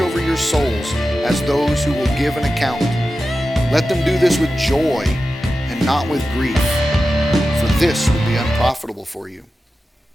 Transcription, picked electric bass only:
0, 0, Header, 1, 2, 480
1, 0, Start_track
1, 0, Key_signature, -1, "minor"
1, 0, Tempo, 752823
1, 341, Time_signature, 4, 2, 24, 8
1, 5560, End_track
2, 0, Start_track
2, 0, Title_t, "Picked electric bass"
2, 0, Program_c, 0, 34
2, 103, Note_on_c, 0, 36, 68
2, 247, Note_off_c, 0, 36, 0
2, 339, Note_on_c, 0, 26, 89
2, 484, Note_off_c, 0, 26, 0
2, 576, Note_on_c, 0, 26, 82
2, 723, Note_off_c, 0, 26, 0
2, 819, Note_on_c, 0, 36, 80
2, 964, Note_off_c, 0, 36, 0
2, 1069, Note_on_c, 0, 38, 89
2, 1212, Note_off_c, 0, 38, 0
2, 1312, Note_on_c, 0, 36, 79
2, 1454, Note_off_c, 0, 36, 0
2, 1549, Note_on_c, 0, 33, 68
2, 1692, Note_off_c, 0, 33, 0
2, 1792, Note_on_c, 0, 34, 82
2, 1934, Note_off_c, 0, 34, 0
2, 2027, Note_on_c, 0, 36, 78
2, 2171, Note_off_c, 0, 36, 0
2, 2270, Note_on_c, 0, 34, 95
2, 2413, Note_off_c, 0, 34, 0
2, 2510, Note_on_c, 0, 36, 91
2, 2653, Note_off_c, 0, 36, 0
2, 2742, Note_on_c, 0, 36, 83
2, 3032, Note_off_c, 0, 36, 0
2, 3226, Note_on_c, 0, 36, 86
2, 3370, Note_off_c, 0, 36, 0
2, 3463, Note_on_c, 0, 36, 72
2, 3608, Note_off_c, 0, 36, 0
2, 3703, Note_on_c, 0, 29, 82
2, 3848, Note_off_c, 0, 29, 0
2, 3940, Note_on_c, 0, 37, 71
2, 4086, Note_off_c, 0, 37, 0
2, 4183, Note_on_c, 0, 26, 105
2, 4363, Note_off_c, 0, 26, 0
2, 4426, Note_on_c, 0, 26, 94
2, 4605, Note_off_c, 0, 26, 0
2, 4654, Note_on_c, 0, 26, 96
2, 5016, Note_off_c, 0, 26, 0
2, 5147, Note_on_c, 0, 33, 100
2, 5325, Note_off_c, 0, 33, 0
2, 5381, Note_on_c, 0, 26, 89
2, 5560, Note_off_c, 0, 26, 0
2, 5560, End_track
0, 0, End_of_file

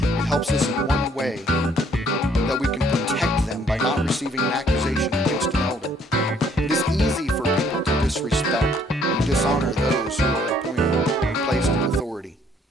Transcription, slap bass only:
0, 0, Header, 1, 3, 480
1, 0, Start_track
1, 0, Tempo, 580833
1, 22, Time_signature, 4, 2, 24, 8
1, 9920, End_track
2, 0, Start_track
2, 0, Title_t, "Slap bass"
2, 0, Program_c, 0, 36
2, 26, Note_on_c, 0, 33, 100
2, 297, Note_off_c, 0, 33, 0
2, 407, Note_on_c, 0, 37, 88
2, 480, Note_off_c, 0, 37, 0
2, 740, Note_on_c, 0, 37, 95
2, 838, Note_off_c, 0, 37, 0
2, 1228, Note_on_c, 0, 40, 94
2, 1400, Note_off_c, 0, 40, 0
2, 1599, Note_on_c, 0, 45, 111
2, 1675, Note_off_c, 0, 45, 0
2, 1845, Note_on_c, 0, 34, 90
2, 1946, Note_off_c, 0, 34, 0
2, 1946, Note_on_c, 0, 33, 106
2, 2042, Note_off_c, 0, 33, 0
2, 2321, Note_on_c, 0, 37, 84
2, 2396, Note_off_c, 0, 37, 0
2, 2663, Note_on_c, 0, 33, 85
2, 2838, Note_off_c, 0, 33, 0
2, 3040, Note_on_c, 0, 45, 98
2, 3116, Note_off_c, 0, 45, 0
2, 3279, Note_on_c, 0, 40, 94
2, 3355, Note_off_c, 0, 40, 0
2, 3865, Note_on_c, 0, 38, 118
2, 4137, Note_off_c, 0, 38, 0
2, 4237, Note_on_c, 0, 42, 77
2, 4314, Note_off_c, 0, 42, 0
2, 4581, Note_on_c, 0, 42, 102
2, 4679, Note_off_c, 0, 42, 0
2, 5064, Note_on_c, 0, 45, 96
2, 5238, Note_off_c, 0, 45, 0
2, 5432, Note_on_c, 0, 50, 110
2, 5510, Note_off_c, 0, 50, 0
2, 5680, Note_on_c, 0, 39, 92
2, 5755, Note_off_c, 0, 39, 0
2, 5783, Note_on_c, 0, 38, 111
2, 5880, Note_off_c, 0, 38, 0
2, 6157, Note_on_c, 0, 42, 78
2, 6234, Note_off_c, 0, 42, 0
2, 6502, Note_on_c, 0, 38, 79
2, 6676, Note_off_c, 0, 38, 0
2, 6880, Note_on_c, 0, 50, 109
2, 6955, Note_off_c, 0, 50, 0
2, 7117, Note_on_c, 0, 50, 94
2, 7193, Note_off_c, 0, 50, 0
2, 7357, Note_on_c, 0, 50, 110
2, 7434, Note_off_c, 0, 50, 0
2, 7594, Note_on_c, 0, 34, 91
2, 7672, Note_off_c, 0, 34, 0
2, 7703, Note_on_c, 0, 33, 104
2, 7975, Note_off_c, 0, 33, 0
2, 8077, Note_on_c, 0, 37, 86
2, 8154, Note_off_c, 0, 37, 0
2, 8418, Note_on_c, 0, 37, 92
2, 8517, Note_off_c, 0, 37, 0
2, 8906, Note_on_c, 0, 40, 86
2, 9080, Note_off_c, 0, 40, 0
2, 9276, Note_on_c, 0, 45, 98
2, 9354, Note_off_c, 0, 45, 0
2, 9519, Note_on_c, 0, 34, 90
2, 9624, Note_off_c, 0, 34, 0
2, 9624, Note_on_c, 0, 33, 108
2, 9722, Note_off_c, 0, 33, 0
2, 9920, End_track
3, 0, Start_track
3, 0, Title_t, "Muted slap bass strokes"
3, 643, Note_on_c, 9, 29, 48
3, 725, Note_off_c, 9, 29, 0
3, 2903, Note_on_c, 9, 29, 53
3, 2985, Note_off_c, 9, 29, 0
3, 4484, Note_on_c, 9, 29, 47
3, 4566, Note_off_c, 9, 29, 0
3, 8321, Note_on_c, 9, 29, 47
3, 8403, Note_off_c, 9, 29, 0
3, 9920, End_track
0, 0, End_of_file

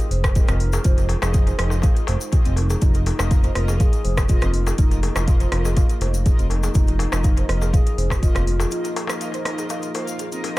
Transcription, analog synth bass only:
0, 0, Header, 1, 2, 480
1, 0, Start_track
1, 0, Tempo, 491803
1, 830, Time_signature, 4, 2, 24, 8
1, 10332, End_track
2, 0, Start_track
2, 0, Title_t, "Analog synth bass"
2, 0, Program_c, 0, 38
2, 106, Note_on_c, 0, 29, 89
2, 409, Note_off_c, 0, 29, 0
2, 473, Note_on_c, 0, 29, 91
2, 770, Note_off_c, 0, 29, 0
2, 830, Note_on_c, 0, 29, 104
2, 1132, Note_off_c, 0, 29, 0
2, 1196, Note_on_c, 0, 29, 106
2, 1492, Note_off_c, 0, 29, 0
2, 1549, Note_on_c, 0, 29, 88
2, 1851, Note_off_c, 0, 29, 0
2, 2033, Note_on_c, 0, 29, 104
2, 2117, Note_off_c, 0, 29, 0
2, 2399, Note_on_c, 0, 29, 101
2, 2693, Note_off_c, 0, 29, 0
2, 2754, Note_on_c, 0, 29, 97
2, 3053, Note_off_c, 0, 29, 0
2, 3119, Note_on_c, 0, 29, 104
2, 3413, Note_off_c, 0, 29, 0
2, 3471, Note_on_c, 0, 29, 86
2, 3772, Note_off_c, 0, 29, 0
2, 3954, Note_on_c, 0, 29, 87
2, 4253, Note_off_c, 0, 29, 0
2, 4319, Note_on_c, 0, 29, 90
2, 4613, Note_off_c, 0, 29, 0
2, 4671, Note_on_c, 0, 29, 103
2, 4972, Note_off_c, 0, 29, 0
2, 5034, Note_on_c, 0, 29, 101
2, 5330, Note_off_c, 0, 29, 0
2, 5390, Note_on_c, 0, 29, 89
2, 5691, Note_off_c, 0, 29, 0
2, 5867, Note_on_c, 0, 29, 85
2, 6170, Note_off_c, 0, 29, 0
2, 6237, Note_on_c, 0, 29, 86
2, 6532, Note_off_c, 0, 29, 0
2, 6590, Note_on_c, 0, 29, 101
2, 6891, Note_off_c, 0, 29, 0
2, 6955, Note_on_c, 0, 29, 102
2, 7251, Note_off_c, 0, 29, 0
2, 7311, Note_on_c, 0, 29, 93
2, 7612, Note_off_c, 0, 29, 0
2, 7785, Note_on_c, 0, 29, 82
2, 8089, Note_off_c, 0, 29, 0
2, 8151, Note_on_c, 0, 29, 90
2, 8449, Note_off_c, 0, 29, 0
2, 10332, End_track
0, 0, End_of_file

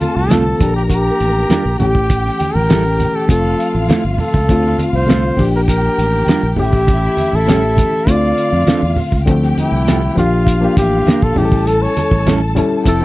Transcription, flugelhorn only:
0, 0, Header, 1, 2, 480
1, 0, Start_track
1, 0, Key_signature, -1, "minor"
1, 0, Tempo, 598205
1, 1682, Time_signature, 4, 2, 24, 8
1, 10463, End_track
2, 0, Start_track
2, 0, Title_t, "Flugelhorn"
2, 0, Program_c, 0, 56
2, 0, Note_on_c, 0, 65, 76
2, 130, Note_on_c, 0, 69, 93
2, 142, Note_off_c, 0, 65, 0
2, 604, Note_off_c, 0, 69, 0
2, 609, Note_on_c, 0, 67, 70
2, 661, Note_off_c, 0, 67, 0
2, 724, Note_on_c, 0, 67, 89
2, 1411, Note_off_c, 0, 67, 0
2, 1438, Note_on_c, 0, 67, 94
2, 2048, Note_on_c, 0, 70, 108
2, 2060, Note_off_c, 0, 67, 0
2, 2530, Note_on_c, 0, 69, 89
2, 2542, Note_off_c, 0, 70, 0
2, 2646, Note_off_c, 0, 69, 0
2, 2652, Note_on_c, 0, 69, 88
2, 3116, Note_off_c, 0, 69, 0
2, 3372, Note_on_c, 0, 69, 82
2, 3934, Note_off_c, 0, 69, 0
2, 3973, Note_on_c, 0, 72, 93
2, 4414, Note_off_c, 0, 72, 0
2, 4456, Note_on_c, 0, 70, 77
2, 4507, Note_off_c, 0, 70, 0
2, 4566, Note_on_c, 0, 70, 97
2, 5251, Note_off_c, 0, 70, 0
2, 5290, Note_on_c, 0, 67, 86
2, 5899, Note_on_c, 0, 69, 100
2, 5911, Note_off_c, 0, 67, 0
2, 6501, Note_on_c, 0, 74, 95
2, 6513, Note_off_c, 0, 69, 0
2, 7211, Note_off_c, 0, 74, 0
2, 7696, Note_on_c, 0, 64, 78
2, 8136, Note_off_c, 0, 64, 0
2, 8169, Note_on_c, 0, 65, 80
2, 8613, Note_off_c, 0, 65, 0
2, 8651, Note_on_c, 0, 67, 95
2, 9010, Note_on_c, 0, 69, 89
2, 9022, Note_off_c, 0, 67, 0
2, 9129, Note_on_c, 0, 67, 91
2, 9141, Note_off_c, 0, 69, 0
2, 9367, Note_on_c, 0, 69, 86
2, 9379, Note_off_c, 0, 67, 0
2, 9484, Note_on_c, 0, 73, 98
2, 9496, Note_off_c, 0, 69, 0
2, 9962, Note_off_c, 0, 73, 0
2, 10333, Note_on_c, 0, 69, 95
2, 10463, Note_off_c, 0, 69, 0
2, 10463, End_track
0, 0, End_of_file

